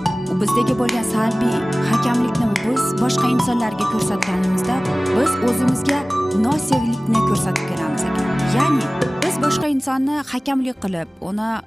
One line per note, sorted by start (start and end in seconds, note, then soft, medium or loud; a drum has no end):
0.00 3.35 F#3 medium
0.00 3.35 F#4 medium
0.00 6.69 F#4 medium
0.06 0.66 F#1 loud
0.06 3.36 C#3 medium
0.06 3.36 A3 medium
0.06 3.36 E4 medium
0.06 3.36 E5 medium
0.06 0.45 A5 loud
0.06 3.36 A5 medium
0.06 kick loud
0.06 closed hi-hat medium
0.26 closed hi-hat medium
0.48 1.69 C#6 medium
0.48 closed hi-hat medium
0.68 1.12 F#1 loud
0.68 kick medium
0.68 closed hi-hat medium
0.89 finger snap loud
0.89 closed hi-hat medium
1.10 1.20 A1 loud
1.10 closed hi-hat medium
1.31 closed hi-hat medium
1.52 2.02 F#1 loud
1.52 closed hi-hat medium
1.73 closed hi-hat medium
1.93 2.13 D6 medium
1.93 closed hi-hat medium
2.14 closed hi-hat medium
2.35 3.35 F#1 loud
2.35 kick medium
2.35 closed hi-hat medium
2.56 finger snap loud
2.56 closed hi-hat medium
2.76 3.16 E6 medium
2.76 closed hi-hat medium
2.98 closed hi-hat medium
3.18 3.38 D6 medium
3.18 closed hi-hat medium
3.39 3.99 B1 loud
3.39 6.69 B2 medium
3.39 6.69 D3 medium
3.39 6.69 F#3 medium
3.39 6.69 D4 medium
3.39 6.69 F#4 medium
3.39 6.69 D5 medium
3.39 6.69 B5 medium
3.39 3.79 B5 loud
3.39 kick loud
3.39 closed hi-hat medium
3.60 closed hi-hat medium
3.81 5.02 D6 medium
3.81 closed hi-hat medium
4.02 4.82 B1 loud
4.02 kick medium
4.02 closed hi-hat medium
4.23 finger snap loud
4.23 closed hi-hat medium
4.44 closed hi-hat medium
4.64 closed hi-hat medium
4.85 5.65 F#2 loud
4.85 closed hi-hat medium
5.06 closed hi-hat medium
5.26 5.46 E6 medium
5.26 closed hi-hat medium
5.48 closed hi-hat medium
5.68 6.48 F#2 loud
5.68 kick medium
5.68 closed hi-hat medium
5.89 finger snap loud
5.89 closed hi-hat medium
6.10 6.30 D6 medium
6.10 closed hi-hat medium
6.31 closed hi-hat medium
6.52 6.72 B1 loud
6.52 kick medium
6.52 closed hi-hat medium
6.62 closed hi-hat soft
6.72 7.33 F#1 loud
6.72 9.62 C#3 medium
6.72 9.62 F#3 medium
6.72 9.62 A3 medium
6.72 9.62 E4 medium
6.72 9.62 F#4 loud
6.72 9.62 F#4 medium
6.72 9.62 E5 medium
6.72 7.12 A5 loud
6.72 9.62 A5 medium
6.72 kick loud
6.72 closed hi-hat medium
6.93 closed hi-hat medium
7.14 8.35 C#6 medium
7.14 closed hi-hat medium
7.35 7.78 F#1 loud
7.35 kick medium
7.35 closed hi-hat medium
7.56 finger snap loud
7.56 closed hi-hat medium
7.77 7.87 A1 loud
7.77 closed hi-hat medium
7.98 closed hi-hat medium
8.18 8.68 F#1 loud
8.18 closed hi-hat medium
8.39 closed hi-hat medium
8.60 8.80 D6 medium
8.60 closed hi-hat medium
8.81 closed hi-hat medium
9.02 9.62 F#1 loud
9.02 kick medium
9.02 cross-stick loud
9.02 closed hi-hat medium
9.22 finger snap loud
9.22 closed hi-hat medium
9.43 9.62 E6 medium
9.43 closed hi-hat medium